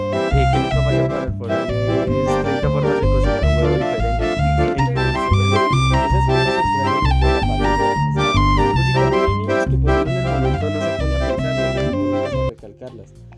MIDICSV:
0, 0, Header, 1, 4, 480
1, 0, Start_track
1, 0, Tempo, 384615
1, 896, Time_signature, 7, 3, 24, 8
1, 6888, Tempo, 377834
1, 15747, End_track
2, 0, Start_track
2, 0, Title_t, "Violin"
2, 0, Program_c, 0, 40
2, 0, Note_on_c, 0, 72, 76
2, 160, Note_on_c, 0, 76, 80
2, 179, Note_off_c, 0, 72, 0
2, 388, Note_on_c, 0, 77, 95
2, 406, Note_off_c, 0, 76, 0
2, 661, Note_on_c, 0, 79, 86
2, 680, Note_off_c, 0, 77, 0
2, 886, Note_on_c, 0, 76, 86
2, 905, Note_off_c, 0, 79, 0
2, 1143, Note_off_c, 0, 76, 0
2, 1860, Note_on_c, 0, 76, 68
2, 2109, Note_on_c, 0, 74, 78
2, 2127, Note_off_c, 0, 76, 0
2, 2596, Note_off_c, 0, 74, 0
2, 2607, Note_on_c, 0, 72, 76
2, 3034, Note_off_c, 0, 72, 0
2, 3070, Note_on_c, 0, 74, 69
2, 3286, Note_on_c, 0, 72, 76
2, 3305, Note_off_c, 0, 74, 0
2, 3544, Note_on_c, 0, 70, 81
2, 3563, Note_off_c, 0, 72, 0
2, 3776, Note_on_c, 0, 72, 82
2, 3795, Note_off_c, 0, 70, 0
2, 4036, Note_on_c, 0, 74, 81
2, 4055, Note_off_c, 0, 72, 0
2, 4278, Note_on_c, 0, 76, 96
2, 4297, Note_off_c, 0, 74, 0
2, 4469, Note_off_c, 0, 76, 0
2, 4469, Note_on_c, 0, 76, 57
2, 4553, Note_on_c, 0, 74, 67
2, 4572, Note_off_c, 0, 76, 0
2, 4756, Note_on_c, 0, 76, 74
2, 4775, Note_off_c, 0, 74, 0
2, 4991, Note_on_c, 0, 77, 75
2, 5010, Note_off_c, 0, 76, 0
2, 5240, Note_off_c, 0, 77, 0
2, 5253, Note_on_c, 0, 76, 72
2, 5476, Note_on_c, 0, 77, 83
2, 5495, Note_off_c, 0, 76, 0
2, 5729, Note_off_c, 0, 77, 0
2, 5968, Note_on_c, 0, 82, 85
2, 6073, Note_off_c, 0, 82, 0
2, 6200, Note_on_c, 0, 81, 73
2, 6429, Note_on_c, 0, 84, 79
2, 6448, Note_off_c, 0, 81, 0
2, 6653, Note_on_c, 0, 86, 90
2, 6672, Note_off_c, 0, 84, 0
2, 6930, Note_on_c, 0, 84, 89
2, 6949, Note_off_c, 0, 86, 0
2, 7153, Note_on_c, 0, 86, 99
2, 7172, Note_off_c, 0, 84, 0
2, 7414, Note_on_c, 0, 82, 82
2, 7433, Note_off_c, 0, 86, 0
2, 7878, Note_off_c, 0, 82, 0
2, 7895, Note_on_c, 0, 81, 93
2, 8110, Note_on_c, 0, 82, 87
2, 8129, Note_off_c, 0, 81, 0
2, 8605, Note_on_c, 0, 84, 85
2, 8624, Note_off_c, 0, 82, 0
2, 8833, Note_on_c, 0, 81, 94
2, 8852, Note_off_c, 0, 84, 0
2, 8907, Note_on_c, 0, 79, 82
2, 8926, Note_off_c, 0, 81, 0
2, 9042, Note_on_c, 0, 81, 86
2, 9061, Note_off_c, 0, 79, 0
2, 9316, Note_on_c, 0, 79, 95
2, 9335, Note_off_c, 0, 81, 0
2, 9586, Note_on_c, 0, 82, 99
2, 9605, Note_off_c, 0, 79, 0
2, 10006, Note_off_c, 0, 82, 0
2, 10292, Note_on_c, 0, 86, 87
2, 10504, Note_on_c, 0, 84, 97
2, 10523, Note_off_c, 0, 86, 0
2, 10789, Note_on_c, 0, 82, 80
2, 10808, Note_off_c, 0, 84, 0
2, 11007, Note_on_c, 0, 81, 97
2, 11026, Note_off_c, 0, 82, 0
2, 11265, Note_on_c, 0, 82, 82
2, 11284, Note_off_c, 0, 81, 0
2, 11471, Note_on_c, 0, 84, 76
2, 11490, Note_off_c, 0, 82, 0
2, 11678, Note_off_c, 0, 84, 0
2, 12666, Note_on_c, 0, 76, 85
2, 12917, Note_on_c, 0, 77, 74
2, 12936, Note_off_c, 0, 76, 0
2, 13148, Note_on_c, 0, 79, 73
2, 13167, Note_off_c, 0, 77, 0
2, 13262, Note_on_c, 0, 77, 64
2, 13281, Note_off_c, 0, 79, 0
2, 13355, Note_on_c, 0, 76, 81
2, 13374, Note_off_c, 0, 77, 0
2, 13854, Note_on_c, 0, 74, 82
2, 13873, Note_off_c, 0, 76, 0
2, 14227, Note_on_c, 0, 72, 63
2, 14246, Note_off_c, 0, 74, 0
2, 14341, Note_on_c, 0, 76, 91
2, 14360, Note_off_c, 0, 72, 0
2, 14828, Note_on_c, 0, 74, 73
2, 14848, Note_off_c, 0, 76, 0
2, 15040, Note_on_c, 0, 72, 75
2, 15059, Note_off_c, 0, 74, 0
2, 15439, Note_on_c, 0, 74, 77
2, 15458, Note_off_c, 0, 72, 0
2, 15554, Note_on_c, 0, 72, 86
2, 15573, Note_off_c, 0, 74, 0
2, 15747, Note_off_c, 0, 72, 0
2, 15747, End_track
3, 0, Start_track
3, 0, Title_t, "Accordion"
3, 0, Program_c, 1, 21
3, 151, Note_on_c, 1, 52, 59
3, 157, Note_on_c, 1, 55, 55
3, 164, Note_on_c, 1, 60, 54
3, 177, Note_on_c, 1, 64, 68
3, 342, Note_off_c, 1, 52, 0
3, 345, Note_off_c, 1, 55, 0
3, 349, Note_off_c, 1, 60, 0
3, 355, Note_off_c, 1, 64, 0
3, 657, Note_on_c, 1, 52, 58
3, 664, Note_on_c, 1, 55, 54
3, 667, Note_on_c, 1, 60, 57
3, 673, Note_on_c, 1, 64, 64
3, 845, Note_off_c, 1, 52, 0
3, 848, Note_off_c, 1, 55, 0
3, 850, Note_off_c, 1, 60, 0
3, 853, Note_off_c, 1, 64, 0
3, 1124, Note_on_c, 1, 52, 60
3, 1128, Note_on_c, 1, 55, 52
3, 1135, Note_on_c, 1, 60, 54
3, 1148, Note_on_c, 1, 64, 68
3, 1313, Note_off_c, 1, 52, 0
3, 1315, Note_off_c, 1, 55, 0
3, 1318, Note_off_c, 1, 60, 0
3, 1325, Note_off_c, 1, 64, 0
3, 1349, Note_on_c, 1, 52, 65
3, 1354, Note_on_c, 1, 55, 50
3, 1364, Note_on_c, 1, 60, 64
3, 1366, Note_on_c, 1, 64, 68
3, 1535, Note_off_c, 1, 52, 0
3, 1538, Note_off_c, 1, 55, 0
3, 1543, Note_off_c, 1, 60, 0
3, 1544, Note_off_c, 1, 64, 0
3, 1851, Note_on_c, 1, 52, 65
3, 1859, Note_on_c, 1, 55, 51
3, 1862, Note_on_c, 1, 60, 47
3, 1867, Note_on_c, 1, 64, 63
3, 2037, Note_off_c, 1, 52, 0
3, 2041, Note_off_c, 1, 55, 0
3, 2043, Note_off_c, 1, 60, 0
3, 2045, Note_off_c, 1, 64, 0
3, 2338, Note_on_c, 1, 52, 60
3, 2344, Note_on_c, 1, 55, 56
3, 2350, Note_on_c, 1, 60, 55
3, 2356, Note_on_c, 1, 64, 63
3, 2530, Note_off_c, 1, 52, 0
3, 2533, Note_off_c, 1, 55, 0
3, 2536, Note_off_c, 1, 60, 0
3, 2539, Note_off_c, 1, 64, 0
3, 2823, Note_on_c, 1, 55, 56
3, 2828, Note_on_c, 1, 58, 59
3, 2836, Note_on_c, 1, 62, 59
3, 2841, Note_on_c, 1, 67, 74
3, 3006, Note_off_c, 1, 55, 0
3, 3008, Note_off_c, 1, 58, 0
3, 3012, Note_off_c, 1, 62, 0
3, 3014, Note_off_c, 1, 67, 0
3, 3030, Note_on_c, 1, 55, 56
3, 3037, Note_on_c, 1, 58, 53
3, 3048, Note_on_c, 1, 62, 50
3, 3055, Note_on_c, 1, 67, 62
3, 3219, Note_off_c, 1, 55, 0
3, 3222, Note_off_c, 1, 58, 0
3, 3228, Note_off_c, 1, 62, 0
3, 3231, Note_off_c, 1, 67, 0
3, 3522, Note_on_c, 1, 55, 53
3, 3531, Note_on_c, 1, 58, 50
3, 3540, Note_on_c, 1, 62, 60
3, 3553, Note_on_c, 1, 67, 64
3, 3714, Note_off_c, 1, 55, 0
3, 3719, Note_off_c, 1, 58, 0
3, 3724, Note_off_c, 1, 62, 0
3, 3730, Note_off_c, 1, 67, 0
3, 4038, Note_on_c, 1, 55, 63
3, 4041, Note_on_c, 1, 58, 58
3, 4053, Note_on_c, 1, 62, 57
3, 4060, Note_on_c, 1, 67, 61
3, 4220, Note_off_c, 1, 55, 0
3, 4221, Note_off_c, 1, 58, 0
3, 4228, Note_off_c, 1, 62, 0
3, 4231, Note_off_c, 1, 67, 0
3, 4505, Note_on_c, 1, 53, 65
3, 4512, Note_on_c, 1, 57, 60
3, 4514, Note_on_c, 1, 62, 52
3, 4530, Note_on_c, 1, 65, 69
3, 4685, Note_off_c, 1, 53, 0
3, 4689, Note_off_c, 1, 57, 0
3, 4689, Note_off_c, 1, 62, 0
3, 4698, Note_off_c, 1, 65, 0
3, 4728, Note_on_c, 1, 53, 54
3, 4730, Note_on_c, 1, 57, 55
3, 4737, Note_on_c, 1, 62, 55
3, 4744, Note_on_c, 1, 65, 59
3, 4906, Note_off_c, 1, 53, 0
3, 4907, Note_off_c, 1, 57, 0
3, 4911, Note_off_c, 1, 62, 0
3, 4914, Note_off_c, 1, 65, 0
3, 5221, Note_on_c, 1, 53, 55
3, 5227, Note_on_c, 1, 57, 53
3, 5238, Note_on_c, 1, 65, 65
3, 5241, Note_on_c, 1, 62, 50
3, 5400, Note_off_c, 1, 53, 0
3, 5404, Note_off_c, 1, 57, 0
3, 5409, Note_off_c, 1, 65, 0
3, 5411, Note_off_c, 1, 62, 0
3, 5710, Note_on_c, 1, 53, 62
3, 5717, Note_on_c, 1, 57, 55
3, 5723, Note_on_c, 1, 62, 51
3, 5728, Note_on_c, 1, 65, 66
3, 5891, Note_off_c, 1, 53, 0
3, 5895, Note_off_c, 1, 57, 0
3, 5898, Note_off_c, 1, 62, 0
3, 5900, Note_off_c, 1, 65, 0
3, 6174, Note_on_c, 1, 55, 55
3, 6178, Note_on_c, 1, 60, 54
3, 6190, Note_on_c, 1, 64, 51
3, 6200, Note_on_c, 1, 67, 67
3, 6354, Note_off_c, 1, 55, 0
3, 6356, Note_off_c, 1, 60, 0
3, 6362, Note_off_c, 1, 64, 0
3, 6367, Note_off_c, 1, 67, 0
3, 6396, Note_on_c, 1, 55, 49
3, 6407, Note_on_c, 1, 60, 53
3, 6414, Note_on_c, 1, 64, 46
3, 6421, Note_on_c, 1, 67, 66
3, 6573, Note_off_c, 1, 55, 0
3, 6579, Note_off_c, 1, 60, 0
3, 6582, Note_off_c, 1, 64, 0
3, 6586, Note_off_c, 1, 67, 0
3, 6877, Note_on_c, 1, 55, 55
3, 6880, Note_on_c, 1, 60, 48
3, 6891, Note_on_c, 1, 64, 57
3, 6899, Note_on_c, 1, 67, 68
3, 7064, Note_off_c, 1, 55, 0
3, 7066, Note_off_c, 1, 60, 0
3, 7071, Note_off_c, 1, 64, 0
3, 7075, Note_off_c, 1, 67, 0
3, 7370, Note_on_c, 1, 55, 59
3, 7378, Note_on_c, 1, 60, 57
3, 7389, Note_on_c, 1, 64, 56
3, 7402, Note_on_c, 1, 67, 69
3, 7560, Note_off_c, 1, 55, 0
3, 7564, Note_off_c, 1, 60, 0
3, 7570, Note_off_c, 1, 64, 0
3, 7576, Note_off_c, 1, 67, 0
3, 7843, Note_on_c, 1, 55, 70
3, 7851, Note_on_c, 1, 60, 63
3, 7857, Note_on_c, 1, 64, 57
3, 7863, Note_on_c, 1, 67, 60
3, 8030, Note_off_c, 1, 55, 0
3, 8034, Note_off_c, 1, 60, 0
3, 8037, Note_off_c, 1, 64, 0
3, 8040, Note_off_c, 1, 67, 0
3, 8060, Note_on_c, 1, 55, 52
3, 8072, Note_on_c, 1, 60, 47
3, 8078, Note_on_c, 1, 64, 53
3, 8089, Note_on_c, 1, 67, 62
3, 8249, Note_off_c, 1, 55, 0
3, 8255, Note_off_c, 1, 60, 0
3, 8258, Note_off_c, 1, 64, 0
3, 8263, Note_off_c, 1, 67, 0
3, 8546, Note_on_c, 1, 55, 61
3, 8554, Note_on_c, 1, 60, 54
3, 8561, Note_on_c, 1, 64, 57
3, 8568, Note_on_c, 1, 67, 68
3, 8742, Note_off_c, 1, 55, 0
3, 8746, Note_off_c, 1, 60, 0
3, 8750, Note_off_c, 1, 64, 0
3, 8753, Note_off_c, 1, 67, 0
3, 9052, Note_on_c, 1, 55, 69
3, 9058, Note_on_c, 1, 60, 62
3, 9068, Note_on_c, 1, 64, 56
3, 9077, Note_on_c, 1, 67, 74
3, 9243, Note_off_c, 1, 55, 0
3, 9246, Note_off_c, 1, 60, 0
3, 9251, Note_off_c, 1, 64, 0
3, 9256, Note_off_c, 1, 67, 0
3, 9519, Note_on_c, 1, 55, 72
3, 9530, Note_on_c, 1, 58, 57
3, 9534, Note_on_c, 1, 62, 63
3, 9542, Note_on_c, 1, 67, 72
3, 9709, Note_off_c, 1, 55, 0
3, 9715, Note_off_c, 1, 58, 0
3, 9717, Note_off_c, 1, 62, 0
3, 9721, Note_off_c, 1, 67, 0
3, 9753, Note_on_c, 1, 55, 57
3, 9758, Note_on_c, 1, 58, 51
3, 9768, Note_on_c, 1, 62, 57
3, 9775, Note_on_c, 1, 67, 64
3, 9936, Note_off_c, 1, 55, 0
3, 9939, Note_off_c, 1, 58, 0
3, 9944, Note_off_c, 1, 62, 0
3, 9947, Note_off_c, 1, 67, 0
3, 10238, Note_on_c, 1, 55, 57
3, 10241, Note_on_c, 1, 58, 55
3, 10243, Note_on_c, 1, 62, 61
3, 10260, Note_on_c, 1, 67, 70
3, 10428, Note_off_c, 1, 55, 0
3, 10430, Note_off_c, 1, 58, 0
3, 10431, Note_off_c, 1, 62, 0
3, 10439, Note_off_c, 1, 67, 0
3, 10754, Note_on_c, 1, 55, 65
3, 10757, Note_on_c, 1, 58, 58
3, 10768, Note_on_c, 1, 62, 59
3, 10774, Note_on_c, 1, 67, 71
3, 10934, Note_off_c, 1, 55, 0
3, 10936, Note_off_c, 1, 58, 0
3, 10941, Note_off_c, 1, 62, 0
3, 10944, Note_off_c, 1, 67, 0
3, 11238, Note_on_c, 1, 55, 73
3, 11239, Note_on_c, 1, 60, 62
3, 11251, Note_on_c, 1, 64, 65
3, 11256, Note_on_c, 1, 67, 78
3, 11409, Note_off_c, 1, 55, 0
3, 11409, Note_off_c, 1, 60, 0
3, 11415, Note_off_c, 1, 64, 0
3, 11418, Note_off_c, 1, 67, 0
3, 11435, Note_on_c, 1, 55, 61
3, 11441, Note_on_c, 1, 60, 47
3, 11457, Note_on_c, 1, 64, 57
3, 11459, Note_on_c, 1, 67, 71
3, 11616, Note_off_c, 1, 55, 0
3, 11619, Note_off_c, 1, 60, 0
3, 11627, Note_off_c, 1, 64, 0
3, 11628, Note_off_c, 1, 67, 0
3, 11916, Note_on_c, 1, 55, 71
3, 11921, Note_on_c, 1, 60, 62
3, 11927, Note_on_c, 1, 64, 68
3, 11933, Note_on_c, 1, 67, 78
3, 12106, Note_off_c, 1, 55, 0
3, 12109, Note_off_c, 1, 60, 0
3, 12112, Note_off_c, 1, 64, 0
3, 12115, Note_off_c, 1, 67, 0
3, 12409, Note_on_c, 1, 55, 79
3, 12414, Note_on_c, 1, 60, 68
3, 12420, Note_on_c, 1, 64, 81
3, 12431, Note_on_c, 1, 67, 77
3, 12600, Note_off_c, 1, 55, 0
3, 12603, Note_off_c, 1, 60, 0
3, 12606, Note_off_c, 1, 64, 0
3, 12611, Note_off_c, 1, 67, 0
3, 12878, Note_on_c, 1, 55, 55
3, 12890, Note_on_c, 1, 60, 51
3, 12895, Note_on_c, 1, 64, 47
3, 12904, Note_on_c, 1, 67, 58
3, 13067, Note_off_c, 1, 55, 0
3, 13073, Note_off_c, 1, 60, 0
3, 13075, Note_off_c, 1, 64, 0
3, 13080, Note_off_c, 1, 67, 0
3, 13093, Note_on_c, 1, 55, 49
3, 13102, Note_on_c, 1, 60, 44
3, 13112, Note_on_c, 1, 64, 41
3, 13122, Note_on_c, 1, 67, 51
3, 13284, Note_off_c, 1, 55, 0
3, 13288, Note_off_c, 1, 60, 0
3, 13293, Note_off_c, 1, 64, 0
3, 13298, Note_off_c, 1, 67, 0
3, 13596, Note_on_c, 1, 55, 53
3, 13596, Note_on_c, 1, 60, 49
3, 13612, Note_on_c, 1, 64, 46
3, 13617, Note_on_c, 1, 67, 57
3, 13784, Note_off_c, 1, 55, 0
3, 13785, Note_off_c, 1, 60, 0
3, 13792, Note_off_c, 1, 64, 0
3, 13795, Note_off_c, 1, 67, 0
3, 14100, Note_on_c, 1, 55, 55
3, 14104, Note_on_c, 1, 60, 46
3, 14110, Note_on_c, 1, 64, 51
3, 14118, Note_on_c, 1, 67, 57
3, 14283, Note_off_c, 1, 55, 0
3, 14286, Note_off_c, 1, 60, 0
3, 14288, Note_off_c, 1, 64, 0
3, 14292, Note_off_c, 1, 67, 0
3, 14568, Note_on_c, 1, 55, 52
3, 14571, Note_on_c, 1, 60, 51
3, 14580, Note_on_c, 1, 64, 49
3, 14585, Note_on_c, 1, 67, 57
3, 14749, Note_off_c, 1, 55, 0
3, 14751, Note_off_c, 1, 60, 0
3, 14756, Note_off_c, 1, 64, 0
3, 14758, Note_off_c, 1, 67, 0
3, 14781, Note_on_c, 1, 55, 45
3, 14792, Note_on_c, 1, 60, 50
3, 14792, Note_on_c, 1, 64, 40
3, 14806, Note_on_c, 1, 67, 54
3, 14965, Note_off_c, 1, 55, 0
3, 14971, Note_off_c, 1, 60, 0
3, 14971, Note_off_c, 1, 64, 0
3, 14978, Note_off_c, 1, 67, 0
3, 15258, Note_on_c, 1, 55, 47
3, 15269, Note_on_c, 1, 60, 48
3, 15274, Note_on_c, 1, 64, 47
3, 15285, Note_on_c, 1, 67, 54
3, 15453, Note_off_c, 1, 55, 0
3, 15458, Note_off_c, 1, 60, 0
3, 15461, Note_off_c, 1, 64, 0
3, 15466, Note_off_c, 1, 67, 0
3, 15747, End_track
4, 0, Start_track
4, 0, Title_t, "Upright bass"
4, 0, Program_c, 2, 32
4, 0, Note_on_c, 2, 43, 69
4, 184, Note_off_c, 2, 43, 0
4, 392, Note_on_c, 2, 36, 83
4, 694, Note_off_c, 2, 36, 0
4, 896, Note_on_c, 2, 36, 78
4, 1312, Note_off_c, 2, 36, 0
4, 1587, Note_on_c, 2, 43, 69
4, 1887, Note_off_c, 2, 43, 0
4, 2099, Note_on_c, 2, 33, 73
4, 2394, Note_off_c, 2, 33, 0
4, 2586, Note_on_c, 2, 31, 89
4, 2999, Note_off_c, 2, 31, 0
4, 3272, Note_on_c, 2, 38, 77
4, 3571, Note_off_c, 2, 38, 0
4, 3772, Note_on_c, 2, 31, 81
4, 4068, Note_off_c, 2, 31, 0
4, 4263, Note_on_c, 2, 38, 86
4, 4676, Note_off_c, 2, 38, 0
4, 4963, Note_on_c, 2, 33, 79
4, 5256, Note_off_c, 2, 33, 0
4, 5449, Note_on_c, 2, 38, 83
4, 5743, Note_off_c, 2, 38, 0
4, 5946, Note_on_c, 2, 36, 77
4, 6353, Note_off_c, 2, 36, 0
4, 6623, Note_on_c, 2, 43, 78
4, 6917, Note_off_c, 2, 43, 0
4, 7125, Note_on_c, 2, 36, 94
4, 7421, Note_off_c, 2, 36, 0
4, 7618, Note_on_c, 2, 36, 86
4, 8031, Note_off_c, 2, 36, 0
4, 8310, Note_on_c, 2, 43, 81
4, 8607, Note_off_c, 2, 43, 0
4, 8796, Note_on_c, 2, 36, 88
4, 9096, Note_off_c, 2, 36, 0
4, 9297, Note_on_c, 2, 31, 84
4, 9711, Note_off_c, 2, 31, 0
4, 9985, Note_on_c, 2, 38, 80
4, 10283, Note_off_c, 2, 38, 0
4, 10474, Note_on_c, 2, 31, 91
4, 10774, Note_off_c, 2, 31, 0
4, 10969, Note_on_c, 2, 36, 84
4, 11384, Note_off_c, 2, 36, 0
4, 11656, Note_on_c, 2, 43, 81
4, 11956, Note_off_c, 2, 43, 0
4, 12154, Note_on_c, 2, 36, 83
4, 12453, Note_off_c, 2, 36, 0
4, 12649, Note_on_c, 2, 36, 74
4, 13333, Note_off_c, 2, 36, 0
4, 13333, Note_on_c, 2, 43, 68
4, 13633, Note_off_c, 2, 43, 0
4, 13832, Note_on_c, 2, 36, 66
4, 14130, Note_off_c, 2, 36, 0
4, 14329, Note_on_c, 2, 36, 83
4, 15019, Note_off_c, 2, 36, 0
4, 15019, Note_on_c, 2, 43, 74
4, 15315, Note_off_c, 2, 43, 0
4, 15524, Note_on_c, 2, 36, 73
4, 15747, Note_off_c, 2, 36, 0
4, 15747, End_track
0, 0, End_of_file